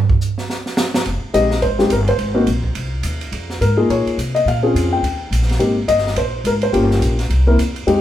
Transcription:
0.09 kick medium
0.21 hi-hat pedal medium
0.38 snare soft
0.50 snare soft
0.66 snare soft
0.77 snare loud
0.77 hi-hat pedal medium
0.94 snare loud
1.06 1.21 F1 medium
1.06 ride soft
1.34 1.61 A#1 medium
1.34 1.49 G#3 medium
1.34 1.49 C4 soft
1.34 1.49 D#4 soft
1.34 1.49 G4 medium
1.34 1.63 D#5 medium
1.34 hi-hat pedal soft
1.34 ride medium
1.51 snare soft
1.62 1.89 G#1 medium
1.62 1.91 C5 medium
1.62 ride soft
1.79 1.89 G#3 medium
1.79 1.89 C4 medium
1.79 1.89 D#4 medium
1.79 1.89 G4 medium
1.79 snare soft
1.90 2.17 G1 medium
1.90 1.97 A#4 medium
1.90 hi-hat pedal soft
1.90 ride medium
2.08 2.89 C5 medium
2.08 ride soft
2.18 2.46 G#1 medium
2.18 ride medium
2.34 2.46 A#3 medium
2.34 2.46 C4 medium
2.34 2.46 D#4 medium
2.34 2.46 F#4 medium
2.47 2.75 A#1 medium
2.47 hi-hat pedal soft
2.47 ride medium
2.64 kick soft
2.75 3.03 C2 medium
2.75 ride medium
3.03 3.31 D#2 medium
3.03 hi-hat pedal medium
3.03 ride medium
3.21 ride soft
3.32 3.60 F2 medium
3.32 ride medium
3.50 snare soft
3.61 3.88 G#2 medium
3.61 3.87 A#4 medium
3.61 hi-hat pedal soft
3.61 ride medium
3.77 4.15 A#3 medium
3.77 4.15 D#4 medium
3.77 4.15 F4 medium
3.77 4.15 G#4 medium
3.89 4.05 A#2 medium
3.89 4.16 C#5 medium
3.89 ride medium
4.06 muted upright bass stroke soft
4.06 ride soft
4.18 4.45 C3 medium
4.18 hi-hat pedal medium
4.18 ride medium
4.35 4.46 D#5 medium
4.35 ride soft
4.46 4.73 A#2 medium
4.46 4.93 F5 medium
4.46 ride medium
4.63 5.00 C4 medium
4.63 5.01 C#4 medium
4.63 5.01 F4 medium
4.63 5.01 G#4 medium
4.75 5.02 F2 medium
4.75 hi-hat pedal soft
4.75 ride medium
4.93 5.45 G5 medium
5.03 5.30 D#2 medium
5.03 ride medium
5.31 5.59 A#1 medium
5.31 hi-hat pedal medium
5.31 ride medium
5.42 snare soft
5.49 snare soft
5.49 ride soft
5.59 5.87 G#1 medium
5.59 5.74 A#3 medium
5.59 5.75 C4 soft
5.59 5.75 D#4 medium
5.59 5.74 G4 medium
5.59 ride medium
5.88 6.15 G1 medium
5.88 6.14 D#5 medium
5.88 hi-hat pedal soft
5.88 ride medium
5.98 snare soft
6.07 snare soft
6.16 6.44 A#1 medium
6.16 6.46 C5 medium
6.16 ride medium
6.44 6.72 G#1 medium
6.44 6.52 A#4 medium
6.44 hi-hat pedal soft
6.44 ride medium
6.62 7.43 C5 medium
6.62 ride soft
6.72 7.00 G1 medium
6.72 7.15 A#3 medium
6.72 7.15 C#4 medium
6.72 7.15 F4 medium
6.72 7.15 G4 medium
6.72 ride soft
6.91 snare soft
7.01 7.29 A#1 medium
7.01 hi-hat pedal soft
7.01 ride medium
7.19 snare soft
7.19 ride soft
7.30 7.57 C2 medium
7.30 ride medium
7.47 7.57 A#3 medium
7.47 7.57 C4 medium
7.47 7.57 E4 medium
7.47 7.58 A#4 medium
7.58 7.86 E2 medium
7.58 hi-hat pedal medium
7.58 ride medium
7.76 ride soft
7.87 8.00 F2 medium
7.87 8.00 G#3 medium
7.87 8.00 C4 medium
7.87 8.00 D#4 medium
7.87 8.00 G4 medium
7.87 ride medium

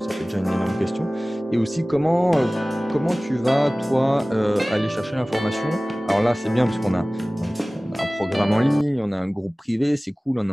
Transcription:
0.00 0.26 A2 medium
0.00 0.27 A3 medium
0.00 0.27 C4 medium
0.00 0.28 G4 medium
0.00 1.92 C5 medium
0.00 0.28 D5 medium
0.08 finger snap medium
0.08 snare loud
0.08 closed hi-hat medium
0.08 shaker medium
0.28 shaker medium
0.44 1.64 A2 medium
0.44 1.64 A3 medium
0.44 1.65 C4 medium
0.44 1.65 G4 medium
0.44 muted fingered electric bass stroke soft
0.44 open hi-hat soft
0.44 shaker medium
0.49 1.66 C5 loud
0.66 0.81 B1 medium
0.66 kick medium
0.66 snare soft
0.66 shaker medium
2.32 2.81 A1 loud
2.32 2.48 A2 medium
2.32 2.49 A3 medium
2.32 2.49 C4 medium
2.32 2.50 D4 medium
2.32 2.50 G4 medium
2.32 kick loud
2.32 crash loud
2.37 2.50 B4 loud
2.52 3.27 A2 medium
2.52 3.27 A3 medium
2.52 2.60 B3 medium
2.52 3.28 D4 medium
2.52 3.28 G4 medium
2.52 closed hi-hat medium
2.57 3.29 B4 medium
2.61 3.31 C4 medium
2.71 closed hi-hat medium
2.90 kick medium
3.08 snare loud
3.08 closed hi-hat medium
3.45 4.64 A2 medium
3.45 4.64 A3 medium
3.45 4.65 C4 medium
3.45 4.65 D4 medium
3.45 4.66 G4 medium
3.45 4.55 E5 loud
3.45 muted fingered electric bass stroke soft
3.45 closed hi-hat medium
3.49 4.66 B4 medium
3.67 4.12 B1 medium
3.67 kick medium
3.82 closed hi-hat medium
4.19 4.52 C2 medium
4.19 kick medium
4.19 closed hi-hat medium
4.56 5.36 D5 loud
4.56 closed hi-hat medium
4.60 snare loud
4.78 4.92 A1 medium
4.96 5.34 G1 medium
4.96 closed hi-hat medium
5.31 5.81 A1 loud
5.31 5.47 A2 medium
5.31 5.48 A3 medium
5.31 5.48 C4 medium
5.31 5.49 E4 medium
5.31 kick loud
5.31 closed hi-hat medium
5.35 5.49 F#4 medium
5.35 6.09 A4 medium
5.51 6.26 A2 medium
5.51 6.26 A3 medium
5.51 6.27 C4 medium
5.51 6.27 E4 medium
5.51 closed hi-hat medium
5.55 6.28 F#4 medium
5.71 closed hi-hat medium
5.90 kick medium
6.09 7.55 A4 medium
6.09 snare loud
6.09 closed hi-hat medium
6.44 7.64 A2 medium
6.44 7.64 A3 medium
6.44 7.64 C4 medium
6.44 7.65 E4 medium
6.44 6.53 G#4 medium
6.44 muted fingered electric bass stroke soft
6.44 open hi-hat medium
6.55 7.69 A4 medium
6.66 7.12 B1 medium
6.66 kick medium
6.66 snare soft
6.82 closed hi-hat medium
7.19 7.51 A1 medium
7.19 kick medium
7.19 closed hi-hat medium
7.37 closed hi-hat soft
7.42 snare soft
7.55 closed hi-hat medium
7.60 snare loud
7.95 8.32 E5 loud
7.95 kick loud
7.95 closed hi-hat medium
8.32 8.80 A1 loud
8.32 8.48 A2 medium
8.32 8.48 A3 medium
8.32 8.49 B3 medium
8.32 8.49 C4 medium
8.32 8.49 D4 medium
8.32 8.81 D5 loud
8.32 kick loud
8.32 closed hi-hat medium
8.36 8.50 G4 medium
8.51 8.81 A2 medium
8.51 8.81 A3 medium
8.51 8.81 B3 medium
8.51 8.81 C4 medium
8.51 8.81 D4 medium
8.51 closed hi-hat medium
8.55 8.81 F#4 medium
8.70 closed hi-hat medium

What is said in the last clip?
Ça fait déjà une énorme question. Et aussi, comment, comment tu vas, toi, euh, aller chercher l'information? Alors là, c'est bien parce qu'on a, on a, un programme en ligne, on a un groupe privé, c'est cool, on est